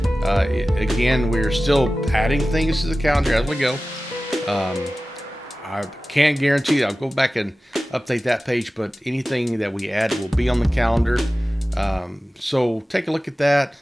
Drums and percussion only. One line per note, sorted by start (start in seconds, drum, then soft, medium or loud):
0.04 kick loud
0.04 closed hi-hat medium
0.26 closed hi-hat medium
0.36 kick loud
0.68 kick loud
0.89 snare loud
0.89 clap medium
0.89 closed hi-hat medium
1.11 cross-stick loud
1.33 closed hi-hat medium
1.43 closed hi-hat medium
1.54 closed hi-hat medium
1.76 closed hi-hat medium
1.86 cross-stick medium
2.08 kick loud
2.08 closed hi-hat medium
2.40 snare medium
2.40 closed hi-hat medium
2.61 closed hi-hat medium
2.72 cross-stick medium
2.94 closed hi-hat medium
3.15 kick loud
3.15 closed hi-hat medium
3.25 cross-stick loud
3.25 snare loud
3.25 clap loud
3.36 closed hi-hat medium
3.47 closed hi-hat medium
3.69 closed hi-hat medium
4.32 snare loud
4.32 clap medium
4.32 closed hi-hat medium
4.76 closed hi-hat medium
4.86 closed hi-hat medium
4.97 closed hi-hat medium
5.18 closed hi-hat medium
5.51 closed hi-hat medium
5.83 closed hi-hat medium
6.04 closed hi-hat medium
6.36 closed hi-hat medium
6.58 closed hi-hat medium
6.68 snare loud
6.68 clap loud
6.79 closed hi-hat medium
6.90 closed hi-hat medium
7.11 closed hi-hat medium
7.75 snare loud
7.75 clap medium
7.75 closed hi-hat medium
8.18 closed hi-hat medium
8.29 closed hi-hat medium
8.40 closed hi-hat medium
8.61 closed hi-hat medium
8.93 closed hi-hat medium
9.26 snare medium
9.26 closed hi-hat medium
9.47 closed hi-hat medium
9.79 closed hi-hat medium
10.01 closed hi-hat medium
10.11 snare loud
10.11 clap loud
10.22 closed hi-hat medium
10.33 kick loud
10.33 closed hi-hat medium
10.54 closed hi-hat medium
10.65 kick loud
10.97 kick medium
11.18 snare loud
11.18 clap medium
11.18 closed hi-hat medium
11.61 closed hi-hat medium
11.72 closed hi-hat medium
11.83 closed hi-hat medium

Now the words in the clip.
Uh, again, we're still adding things to the calendar as we go. Um, I can't guarantee. I'll go back and update that page, but anything that we add will be on the calendar. Um, so take a look at that.